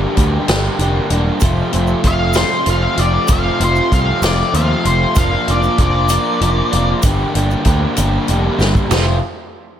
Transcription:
Already playing: overdriven electric guitar G2 D3 G3 A#3 D4 G4
0.16 picked electric bass D2, overdriven electric guitar G2 D3 G3 A#3 D4 G4, kick, closed hi-hat
0.47 picked electric bass G1, overdriven electric guitar G2 D3 G3 A#3 D4 G4, snare, closed hi-hat
0.79 picked electric bass F1, overdriven electric guitar G2 D3 G3 A#3 D4 G4, closed hi-hat
1.10 picked electric bass E1, overdriven electric guitar G2 D3 G3 A#3 D4 G4, closed hi-hat
1.40 picked electric bass F1, overdriven electric guitar F2 C3 F3 A3 C4 F4, kick, closed hi-hat, shaker
1.71 picked electric bass F1, overdriven electric guitar F2 C3 F3 A3 C4 F4, closed hi-hat
1.87 shaker
2.02 picked electric bass F1, overdriven electric guitar F2 C3 F3 A3 C4 F4, kick, closed hi-hat
2.07 lead electric guitar F5
2.33 overdriven electric guitar F2 C3 F3 A3 C4 F4, lead electric guitar C5, snare, closed hi-hat, shaker
2.64 picked electric bass F1, overdriven electric guitar F2 C3 F3 A3 C4 F4, closed hi-hat
2.70 lead electric guitar F5
2.94 picked electric bass F1, overdriven electric guitar F2 C3 F3 A3 C4 F4, closed hi-hat
3.01 lead electric guitar D5
3.27 picked electric bass F1, overdriven electric guitar F2 C3 F3 A3 C4 F4, kick, closed hi-hat, shaker
3.33 lead electric guitar F5
3.59 picked electric bass F1, overdriven electric guitar F2 C3 F3 A3 C4 F4, closed hi-hat
3.64 lead electric guitar C5
3.76 shaker
3.91 picked electric bass C2, overdriven electric guitar F2 C3 F3 A3 C4 F4, lead electric guitar F5, kick, closed hi-hat
4.22 picked electric bass F1, overdriven electric guitar F2 C3 F3 A3 C4 F4, lead electric guitar D5, snare, closed hi-hat, shaker
4.53 picked electric bass D#2, overdriven electric guitar F2 C3 F3 A3 C4 F4, lead electric guitar F5, closed hi-hat
4.84 picked electric bass F1, overdriven electric guitar F2 C3 F3 A3 C4 F4, lead electric guitar C5, closed hi-hat
5.16 picked electric bass F1, overdriven electric guitar F3 A#3 D4 F4, lead electric guitar F5, kick, closed hi-hat, shaker
5.47 picked electric bass F1, overdriven electric guitar F3 A#3 D4 F4, lead electric guitar D5, closed hi-hat
5.63 shaker
5.78 picked electric bass F1, overdriven electric guitar F3 A#3 D4 F4, lead electric guitar D5, kick, closed hi-hat
6.09 overdriven electric guitar F3 A#3 D4 F4, closed hi-hat, shaker
6.40 picked electric bass F1, overdriven electric guitar F3 A#3 D4 F4, closed hi-hat
6.72 picked electric bass F1, overdriven electric guitar F3 A#3 D4 F4, closed hi-hat
7.03 picked electric bass G1, overdriven electric guitar G2 D3 G3 A#3 D4 G4, kick, closed hi-hat, shaker
7.34 picked electric bass G1, overdriven electric guitar G2 D3 G3 A#3 D4 G4, closed hi-hat
7.51 shaker
7.65 picked electric bass D2, overdriven electric guitar G2 D3 G3 A#3 D4 G4, kick, closed hi-hat
7.96 picked electric bass G1, overdriven electric guitar G2 D3 G3 A#3 D4 G4, closed hi-hat, shaker
8.28 picked electric bass F1, overdriven electric guitar G2 D3 G3 A#3 D4 G4, closed hi-hat, shaker
8.57 picked electric bass G1, overdriven electric guitar G2 D3 G3 A#3 D4 G4, snare, shaker
8.75 kick, shaker
8.88 picked electric bass F1, overdriven electric guitar F2 C3 F3 A3 C4 F4, snare, floor tom, crash, shaker

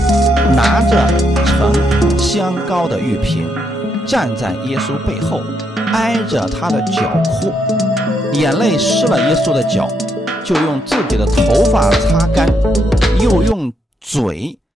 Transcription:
Already playing: analog synth bass C#2, ambient pad C#3 F3 B3 G#4 C#5, soft synth lead F#5
0.01 open hi-hat
0.04 open hi-hat
0.06 synth pluck G#3, soft synth lead F5, closed hi-hat, open hi-hat
0.09 open hi-hat
0.13 open hi-hat
0.18 open hi-hat
0.22 open hi-hat
0.26 synth pluck G#4, closed hi-hat
0.37 synth pluck C#4, struck metal
0.45 high tom
0.54 open hi-hat
0.64 synth pluck G#3, clap, closed hi-hat
0.81 synth pluck G#3, open hi-hat
0.92 synth pluck G#3, struck metal
0.97 struck metal
1.01 struck metal
1.09 synth pluck F3, closed hi-hat, struck metal
1.16 closed hi-hat, struck metal
1.36 synth pluck C#4, closed hi-hat, struck metal
1.47 synth pluck G#3, struck metal
1.64 synth pluck G#4
1.74 synth pluck G#4, closed hi-hat, struck metal
1.91 synth pluck G#2, closed hi-hat, struck metal
2.02 synth pluck F4, closed hi-hat, high tom
2.07 closed hi-hat, high tom
2.11 high tom
2.19 synth pluck F4, closed hi-hat
2.24 closed hi-hat
2.29 ambient pad A2, synth pluck A3, closed hi-hat
2.46 synth pluck A4, closed hi-hat
2.57 synth pluck C#4, struck metal
2.66 ambient pad A3
2.84 synth pluck A3, closed hi-hat
3.01 synth pluck G#3, closed hi-hat
3.12 synth pluck A3
3.20 closed hi-hat
3.29 synth pluck E3
3.39 closed hi-hat
3.56 synth pluck C#4, closed hi-hat, struck metal
3.84 synth pluck A3
3.94 synth pluck G#3, closed hi-hat
4.11 closed hi-hat
4.22 synth pluck A3
4.39 synth pluck A4
4.49 synth pluck C#4, closed hi-hat
4.66 closed hi-hat
4.77 synth pluck A3, struck metal
4.94 synth pluck G#3
5.04 synth pluck A3
5.21 synth pluck E3, closed hi-hat
5.49 synth pluck C#4
5.60 closed hi-hat
5.76 synth pluck A3, closed hi-hat, struck metal
5.87 synth pluck G#3, struck metal
6.14 synth pluck A3, closed hi-hat, struck metal
6.32 synth pluck A4, closed hi-hat
6.39 synth pluck C#4, closed hi-hat
6.42 closed hi-hat
6.48 closed hi-hat
6.51 closed hi-hat
6.69 ambient pad C3, synth pluck A3, soft synth lead F#5, closed hi-hat
6.87 synth pluck G3, closed hi-hat
6.92 ambient pad G3
6.97 synth pluck A3, struck metal
7.14 synth pluck E3, soft synth lead E5
7.25 closed hi-hat
7.42 synth pluck D4, closed hi-hat
7.49 ambient pad E4, soft synth lead E5
7.69 synth pluck A3, closed hi-hat
7.80 synth pluck G3, closed hi-hat
7.97 closed hi-hat, struck metal
8.07 synth pluck A3, soft synth lead C5
8.24 synth pluck A4
8.32 synth pluck C4, soft synth lead B4, ambient pad D5, closed hi-hat
8.52 closed hi-hat
8.62 synth pluck A3, soft synth lead D5
8.79 synth pluck G3
8.90 synth pluck A3, soft synth lead E5, closed hi-hat
9.07 synth pluck E3, closed hi-hat
9.17 struck metal
9.20 struck metal
9.23 struck metal
9.26 struck metal
9.31 synth pluck D4, closed hi-hat, struck metal
9.37 closed hi-hat
9.40 closed hi-hat
9.42 closed hi-hat
9.45 closed hi-hat
9.62 synth pluck A3, closed hi-hat
9.72 synth pluck G3
9.89 closed hi-hat
10.00 synth pluck A3, closed hi-hat
10.08 closed hi-hat
10.17 synth pluck A4
10.27 synth pluck B3, struck metal
10.55 snare
10.92 snare
11.10 analog synth bass A1, ambient pad A2, synth pluck A3, closed hi-hat
11.27 synth pluck A4, closed hi-hat
11.30 closed hi-hat
11.32 closed hi-hat
11.35 synth pluck C#4, soft synth lead D5, closed hi-hat
11.37 closed hi-hat, high tom, struck metal
11.42 closed hi-hat
11.46 closed hi-hat
11.50 closed hi-hat
11.55 open hi-hat
11.65 synth pluck A3, closed hi-hat
11.71 ambient pad A3
11.82 synth pluck G#3, open hi-hat
11.92 synth pluck A3, kick, clap
12.10 synth pluck E3, closed hi-hat
12.20 soft synth lead C#5, closed hi-hat
12.37 synth pluck C#4, closed hi-hat, struck metal
12.48 kick
12.65 synth pluck A3
12.75 synth pluck G#3, soft synth lead B4, closed hi-hat
12.92 kick
12.97 closed hi-hat
13.03 synth pluck A3, ambient pad G#4, kick, clap
13.09 ambient pad C#5
13.20 synth pluck A4, open hi-hat
13.30 synth pluck C#4, soft synth lead C#5, closed hi-hat, high tom
13.47 closed hi-hat

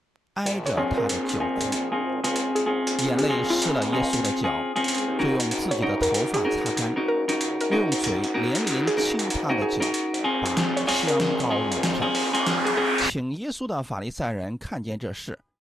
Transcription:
0.45 detuned saw bass A#1, closed hi-hat
0.66 synth pluck C#5, closed hi-hat
0.77 clean electric guitar C4 C#4 F4 G#4, synth pluck C#5
0.98 synth pluck A#4
1.08 detuned saw bass A#1, closed hi-hat
1.29 closed hi-hat
1.40 clean electric guitar C4 C#4 F4 G#4
1.61 closed hi-hat
1.72 closed hi-hat
1.92 clean electric guitar C4 C#4 F4 G#4
2.03 detuned saw bass G#1
2.24 detuned saw bass C#2, clean electric guitar C4 C#4 F4 G#4, closed hi-hat
2.36 closed hi-hat
2.55 detuned saw bass G#1, synth pluck G#4, closed hi-hat
2.66 clean electric guitar C4 C#4 F4 G#4, synth pluck G#4
2.87 detuned saw bass A#1, closed hi-hat
2.98 detuned saw bass A#1, closed hi-hat
3.18 synth pluck G#4, closed hi-hat
3.29 clean electric guitar C4 C#4 F4 G#4
3.50 synth pluck F4
3.61 detuned saw bass C#2, closed hi-hat
3.82 closed hi-hat
3.93 clean electric guitar C4 C#4 F4 G#4
4.13 closed hi-hat
4.25 closed hi-hat
4.44 clean electric guitar C4 C#4 F4 G#4
4.76 detuned saw bass C#2, clean electric guitar C4 C#4 F4 G#4, closed hi-hat
4.84 closed hi-hat
4.88 closed hi-hat
4.95 closed hi-hat
4.98 closed hi-hat
5.07 detuned saw bass D#2
5.19 clean electric guitar C#4 D#4 F#4 A#4
5.40 closed hi-hat
5.51 detuned saw bass G#1, closed hi-hat
5.71 synth pluck C#5, closed hi-hat
5.82 clean electric guitar C#4 D#4 F#4 A#4, synth pluck C#5
6.02 synth pluck A#4, closed hi-hat
6.14 detuned saw bass G#1, closed hi-hat
6.34 synth pluck G#4, closed hi-hat
6.45 clean electric guitar C#4 D#4 F#4 A#4
6.66 closed hi-hat
6.77 closed hi-hat
6.96 clean electric guitar C#4 D#4 F#4 A#4
7.08 detuned saw bass F#1, synth pluck A#4
7.28 detuned saw bass C#2, clean electric guitar C#4 D#4 F#4 A#4, closed hi-hat
7.41 closed hi-hat
7.60 detuned saw bass F#1, synth pluck A#4, closed hi-hat
7.71 clean electric guitar C#4 D#4 F#4 A#4
7.92 detuned saw bass G#1, closed hi-hat
8.03 detuned saw bass G#1, closed hi-hat
8.24 closed hi-hat
8.34 clean electric guitar C#4 D#4 F#4 A#4
8.55 closed hi-hat
8.66 detuned saw bass C#2, closed hi-hat
8.87 synth pluck G#4, closed hi-hat
8.97 clean electric guitar C#4 D#4 F#4 A#4, synth pluck G#4
9.18 detuned saw bass D#2, closed hi-hat
9.30 detuned saw bass G#1, closed hi-hat
9.49 clean electric guitar C#4 D#4 F#4 A#4
9.62 synth pluck G#4
9.80 clean electric guitar C#4 D#4 F#4 A#4, closed hi-hat
9.94 closed hi-hat
10.13 detuned saw bass G#1, closed hi-hat
10.24 clean electric guitar C4 C#4 F4 G#4
10.46 closed hi-hat
10.56 detuned saw bass A#1, snare, closed hi-hat, riser
10.77 synth pluck C#5, closed hi-hat
10.87 clean electric guitar C4 C#4 F4 G#4, synth pluck C#5, open hi-hat
11.07 synth pluck A#4, closed hi-hat
11.19 detuned saw bass A#1, snare, closed hi-hat
11.40 closed hi-hat
11.50 clean electric guitar C4 C#4 F4 G#4
11.72 closed hi-hat
11.83 snare, closed hi-hat
12.02 clean electric guitar C4 C#4 F4 G#4
12.14 detuned saw bass G#1, open hi-hat
12.33 detuned saw bass C#2, clean electric guitar C4 C#4 F4 G#4, closed hi-hat
12.46 snare, closed hi-hat
12.65 detuned saw bass G#1, synth pluck G#4, closed hi-hat
12.77 clean electric guitar C4 C#4 F4 G#4, synth pluck G#4
12.97 detuned saw bass A#1, closed hi-hat

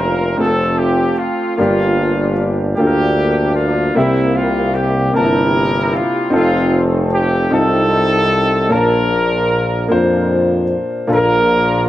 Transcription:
Already playing: tuba F1, upright piano A#3 D4 F4 A#4, horn section F4 A#4
0.36 tuba F1, upright piano A3 C4 F4 G#4, horn section A4
0.42 horn section C4 F4
0.46 upright piano A4
0.78 horn section G4
1.17 horn section F4
1.56 tuba G1, upright piano G2 A#3 D4 F4, horn section A#3 D4 F4
1.61 upright piano G4
2.76 tuba D2, upright piano A#3 D4 F4, horn section A#3 D4 G4
2.80 upright piano A4
2.86 upright piano A#4
3.55 horn section F4
3.95 tuba C2, upright piano C3 A#3 C4 G4 E5, horn section G3 A#3 E4
4.35 horn section F4
4.74 horn section G4
5.13 tuba G1, upright piano A#3 C4 D4 A5, horn section E4 G4 A#4
5.21 upright piano E4
5.94 horn section F4
6.30 tuba F1, upright piano C4 D#4 F4 A4, horn section F4
6.35 horn section A3 C4
7.13 horn section G4
7.50 tuba C2, upright piano C4 D#4 F4 A4, horn section A4
7.55 horn section C4 D#4
8.69 tuba A#1, upright piano A#2 A#3 C#4 F4 A5, horn section D4 A#4
8.73 upright piano D4, horn section F4
9.88 tuba F2, upright piano A#3 D4 F4 C5
11.07 tuba A#1, upright piano A#2 A#3 D4 F4 A4, horn section D4 F4
11.13 horn section A#4, upright piano A#4

